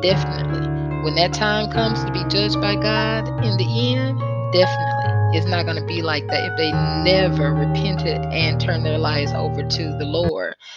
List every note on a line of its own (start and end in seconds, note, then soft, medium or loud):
0.00 0.12 C#2 medium
0.00 0.12 G#2 medium
0.00 0.12 D#4 soft
0.00 0.11 C#5 medium
0.00 1.31 F5 medium
0.09 1.77 D2 medium
0.49 1.77 E4 medium
0.91 4.81 C5 soft
1.32 1.77 F5 medium
1.75 3.42 C2 medium
2.14 3.41 D#4 soft
2.54 3.41 D5 medium
2.96 6.86 A#5 medium
3.38 5.08 A#2 medium
3.79 5.08 C4 medium
4.20 5.08 C#5 medium
4.62 6.77 G#5 medium
5.04 6.76 G#2 medium
5.45 6.76 B3 medium
5.87 9.77 A#4 medium
6.29 6.76 F#5 medium
6.72 10.28 D#2 medium
7.14 8.82 C#4 medium
7.56 9.25 G4 soft
7.97 9.72 F5 medium
8.40 10.28 A#2 medium
8.83 10.28 C#4 soft
9.26 10.29 G4 medium
9.73 10.29 F5 soft
10.23 10.29 F2 medium